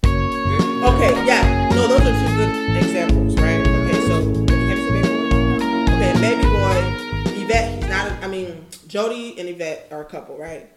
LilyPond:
<<
  \new Staff \with { instrumentName = "Lead electric guitar" } { \time 4/4 \key fis \mixolydian \tempo 4 = 108 cis''2 ais'8 gis'8 ais'8 gis'8 | a'4. r8 cis''4. r8 | cis''2 ais'8 gis'8 ais'8 b'8 | ais'4. r8 gis'4. r8 | }
  \new Staff \with { instrumentName = "Tine electric piano" } { \time 4/4 \key fis \mixolydian <ais cis' fis' ais'>8. r16 <ais cis' fis' ais'>16 r16 <ais cis' fis' ais'>8 r16 <ais cis' fis' cis''>8 r16 <ais cis' fis' ais'>8 <a cis' e' a'>8~ | <a cis' e' a'>8. r16 <a cis' e' a'>16 r16 <a cis' e' gis'>8 r16 <a cis' e' gis'>8 r16 <a cis' e' a'>8. r16 | <ais cis' e' ais'>8. r16 <ais cis' e' ais'>16 r16 <ais cis' e' ais'>8 r16 <ais cis' e' ais'>8 r16 <ais cis' e' ais'>8 <b dis' gis' ais'>8~ | <b dis' gis' ais'>8. r16 <b dis' gis' ais'>16 r16 <b dis' gis' ais'>8 r16 <b dis' gis' b'>8 r16 <b dis' gis' ais'>8. r16 | }
  \new Staff \with { instrumentName = "Picked electric bass" } { \clef bass \time 4/4 \key fis \mixolydian fis,,8 r16 fis,,16 r8 fis,,8 r8 fis,,8 fis,16 r16 a,,16 gis,,16 | a,,8 r16 a,,16 r8 gis,,8 a,,8 b,,8 r16 a,,16 gis,,16 a,,16 | ais,,8 r16 ais,,16 r8 ais,,8 r8 ais,,8 ais,16 r16 gis,,16 g,,16 | gis,,8 r16 gis,,16 r8 fis,,8 gis,,8 ais,,8 r16 gis,,16 fis,,16 g,,16 | }
  \new DrumStaff \with { instrumentName = "Drums" } \drummode { \time 4/4 <hh bd>8 hh8 <hh sn>8 <hh bd>8 hh8 <hh bd>8 <hh sn>8 <hh bd>8 | hh8 hh8 <hh sn>8 <hh bd>8 <hh bd>8 <hh bd>8 <hh sn>8 hh16 hh16 | <hh bd>8 hh8 <hh sn>8 <hh bd>8 hh8 <hh bd>8 <hh sn>8 <hh bd>8 | hh8 hh8 <hh sn>8 <hh bd>8 <hh bd>8 <hh bd>8 sn8 toml16 tomfh16 | }
>>